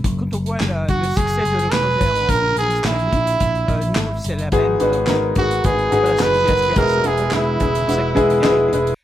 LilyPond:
<<
  \new Staff \with { instrumentName = "Trumpet" } { \time 4/4 \key fis \mixolydian \tempo 4 = 107 r4. fis'8 gis'4 b'4 | ais'8 gis'8 e'2~ e'8 r8 | r4. fis'8 gis'4 b'4 | ais'8 gis'8 e'2~ e'8 r8 | }
  \new Staff \with { instrumentName = "Upright piano" } { \time 4/4 \key fis \mixolydian r1 | r1 | <b dis' fis' gis'>8 <b dis' fis' b'>8 <b dis' fis' ais'>8 <b dis' fis' gis'>8 <b dis' fis' b'>8 <b dis' fis' gis'>8 <b dis' fis' b'>8 <b dis' fis' ais'>8 | <gis b e' gis'>8 <gis b e' fis'>8 <gis b e' gis'>8 <gis b e' gis'>8 <gis b e' fis'>8 <gis b e' gis'>8 <gis b e' gis'>8 <gis b e' b'>8 | }
  \new Staff \with { instrumentName = "Upright piano" } { \clef bass \time 4/4 \key fis \mixolydian r1 | r1 | <gis, dis>4. r2 r8 | b,4. r2 r8 | }
  \new Staff \with { instrumentName = "Picked electric bass" } { \clef bass \time 4/4 \key fis \mixolydian fis,,8 fis,,8 fis,,8 fis,,8 fis,,8 fis,,8 e,,8 gis,,8 | ais,,8 ais,,8 ais,,8 ais,,8 ais,,8 ais,,8 gis,,8 fis,,8 | gis,,8 gis,,8 gis,,8 gis,,8 gis,,8 gis,,8 fis,,8 fis,,8 | e,,8 e,,8 e,,8 e,,8 e,,8 e,,8 e,,8 e,,8 | }
  \new DrumStaff \with { instrumentName = "Drums" } \drummode { \time 4/4 <hh bd>8 hh16 hh16 <hc sn>8 <hh bd>16 hh16 <hh bd>8 hh16 hh16 <hc sn>8 <hh bd>16 hh16 | <hh bd>8 hh16 hh16 <hc sn>16 hh16 <hh bd>16 hh16 <hh bd>16 hh16 <hh bd>16 hh16 <hc sn>8 hh16 hh16 | <hh bd>8 hh16 hh16 <hc sn>8 <hh bd>16 hh16 <hh bd>16 hh16 hh16 hh16 <hc sn>16 <hh sn>16 <hh bd>16 hh16 | <hh bd>16 hh16 hh16 hh16 <hc sn>8 <hh bd>16 hh16 hh8 <hh bd>16 hh16 <hc sn>8 hh16 hh16 | }
>>